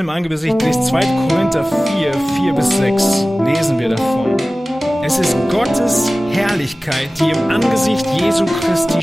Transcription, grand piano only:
1.72 1.85 A3 medium
1.72 1.85 B3 medium
1.72 1.85 D4 medium
1.72 1.85 E4 medium
2.56 2.69 G3 medium
2.56 2.69 B3 medium
2.56 2.69 D4 soft
2.56 2.69 F#4 medium
2.99 3.12 G3 medium
2.99 3.12 B3 medium
2.99 3.12 C#4 medium
2.99 3.12 E4 medium
4.25 4.38 G3 medium
4.25 4.38 C4 soft
4.25 4.38 E4 medium
4.25 4.38 F4 medium
5.23 5.48 G3 medium
5.23 5.48 C4 soft
5.23 5.48 E4 soft
5.23 5.48 F4 medium
5.65 5.90 G#3 medium
5.65 5.90 C4 medium
5.65 5.90 C#4 medium
5.65 5.90 E4 medium
5.92 6.49 A3 medium
5.92 6.49 C#4 soft
5.92 6.49 D4 soft
5.92 6.50 F4 medium
7.34 7.58 G3 medium
7.34 7.59 B3 medium
7.34 7.59 C4 medium
7.34 7.59 E4 medium
8.88 9.01 F3 medium
8.88 9.01 A3 medium
8.88 9.01 B3 medium
8.88 9.01 E4 medium

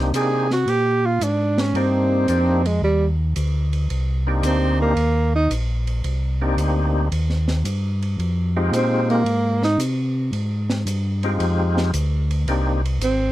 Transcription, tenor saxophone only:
0.16 0.49 G#4 medium
0.53 0.71 F#4 medium
0.69 1.07 G4 medium
1.06 1.25 F4 medium
1.23 1.61 D4 medium
1.60 1.78 C#4 medium
1.77 2.68 C4 medium
2.67 2.83 G#3 medium
2.84 3.05 G3 medium
4.45 4.79 C4 medium
4.81 5.31 A#3 medium
5.35 5.50 D#4 loud
8.75 9.08 C4 medium
9.10 9.60 A#3 medium
9.64 9.79 D#4 medium
13.03 13.31 C4 medium

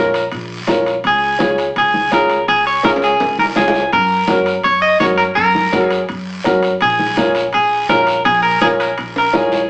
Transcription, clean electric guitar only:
0.00 0.27 A#4 medium
1.07 1.56 G#4 medium
1.78 2.11 G#4 medium
2.14 2.46 A#4 medium
2.48 2.65 G#4 medium
2.67 2.83 C#5 medium
2.85 2.90 A#4 medium
3.04 3.37 G#4 medium
3.39 3.44 A#4 medium
3.57 3.93 G#4 medium
3.93 4.61 A#4 loud
4.64 4.81 C#5 medium
4.82 4.99 D#5 loud
5.00 5.05 C#5 medium
5.18 5.23 A#4 medium
5.35 5.86 A#4 medium
5.86 6.04 G#4 medium
6.82 7.32 G#4 loud
7.54 7.87 G#4 medium
7.90 8.23 A#4 medium
8.25 8.42 G#4 medium
8.43 8.60 A#4 medium
8.62 8.67 G#4 medium
8.80 9.17 A#4 medium
9.18 9.36 A#4 medium
9.36 9.69 G#4 medium

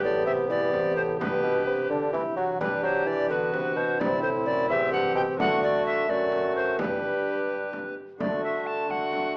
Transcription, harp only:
0.00 1.23 E2 medium
0.00 1.16 B3 medium
0.00 1.21 E4 medium
0.00 2.30 B4 medium
0.05 0.96 A2 medium
0.28 0.73 C3 medium
0.51 1.22 E3 medium
0.74 1.22 C3 medium
0.97 1.22 A2 medium
1.17 4.03 G2 medium
1.17 3.26 B3 medium
1.17 3.28 D4 soft
1.45 3.75 B2 medium
1.68 3.53 C3 medium
1.91 3.31 D3 medium
2.15 3.07 E3 medium
2.84 4.02 G3 medium
3.08 4.02 E3 medium
3.28 4.00 B3 soft
3.28 4.01 D4 medium
3.32 4.03 D3 medium
3.55 3.99 C3 medium
3.77 4.02 B2 medium
3.96 5.41 C3 medium
3.96 5.39 C4 medium
3.96 5.40 E4 medium
3.96 5.40 G4 medium
4.24 5.41 A2 medium
4.47 5.41 F#2 medium
4.70 5.41 E2 medium
4.94 5.42 G2 medium
5.17 5.42 B2 medium
5.36 6.82 D3 medium
5.36 6.04 A3 medium
5.36 6.06 F#4 medium
6.06 6.81 F#2 medium
6.06 6.80 A3 medium
6.06 6.80 F#4 medium
6.77 8.22 G2 medium
6.77 8.16 D4 soft
6.77 8.22 G4 soft
8.18 9.37 D3 soft
8.18 8.88 D4 soft
8.18 8.89 A4 soft
8.89 9.37 D4 soft
8.89 9.37 A4 soft

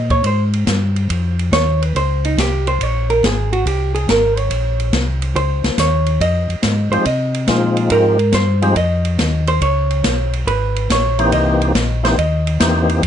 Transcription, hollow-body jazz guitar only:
0.11 0.24 C#5 medium
0.26 0.43 C5 medium
1.53 1.82 C#5 medium
1.82 1.95 B4 medium
1.97 2.24 C5 medium
2.25 2.38 D#4 medium
2.40 2.67 G4 medium
2.68 2.83 C5 loud
2.83 3.10 C#5 medium
3.10 3.23 A#4 medium
3.26 3.52 G#4 medium
3.53 3.65 F#4 medium
3.67 3.94 G4 medium
3.95 4.08 G#4 medium
4.10 4.38 A#4 medium
4.38 4.94 C#5 medium
5.36 5.76 C5 medium
5.80 6.19 C#5 medium
6.21 6.89 D#5 medium
6.92 7.06 C5 medium
7.07 7.74 D#5 medium
7.92 8.31 A#4 medium
8.35 8.74 C5 medium
8.77 9.44 D#5 medium
9.48 9.62 C5 loud
9.62 10.29 C#5 medium
10.47 10.87 B4 medium
10.92 11.30 C#5 medium
11.33 12.00 D#5 medium
12.05 12.17 C5 medium
12.18 12.85 D#5 medium

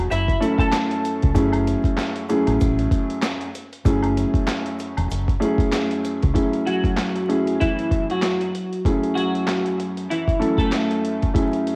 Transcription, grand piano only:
0.00 0.31 F#2 medium
0.00 0.31 A3 medium
0.00 0.31 C#4 medium
0.00 0.31 E4 medium
0.00 0.31 G#4 loud
0.40 1.28 F#2 medium
0.40 1.28 A3 medium
0.40 1.28 C#4 medium
0.40 1.28 E4 medium
0.40 1.28 A4 loud
1.34 2.22 F#2 medium
1.34 2.22 A3 medium
1.34 2.22 C#4 medium
1.34 2.22 E4 medium
1.34 2.22 G#4 loud
2.29 3.45 F#2 loud
2.29 3.45 A3 medium
2.29 3.45 C#4 medium
2.29 3.46 E4 medium
2.29 3.46 G#4 loud
3.85 5.30 F#2 medium
3.85 5.30 A3 medium
3.85 5.31 C#4 medium
3.85 5.31 E4 medium
3.85 5.31 G#4 loud
5.40 6.28 F#2 loud
5.40 6.28 A3 medium
5.40 6.28 C#4 medium
5.40 6.28 E4 medium
5.40 6.28 G#4 loud
6.33 7.22 F#2 medium
6.33 7.22 A3 medium
6.33 7.22 C#4 medium
6.33 7.22 E4 medium
6.33 7.22 G#4 medium
7.29 8.45 F#2 medium
7.29 8.45 A3 medium
7.29 8.45 C#4 medium
7.29 8.45 E4 medium
7.29 8.46 G#4 loud
8.85 10.31 F#2 medium
8.85 10.31 A3 medium
8.85 10.31 C#4 medium
8.85 10.31 E4 medium
8.85 10.31 G#4 loud
10.39 11.28 F#2 medium
10.39 11.28 A3 medium
10.39 11.28 C#4 medium
10.39 11.28 E4 medium
10.39 11.28 A4 loud
11.34 11.75 F#2 medium
11.34 11.75 A3 medium
11.34 11.75 C#4 medium
11.34 11.75 E4 medium
11.34 11.75 G#4 medium

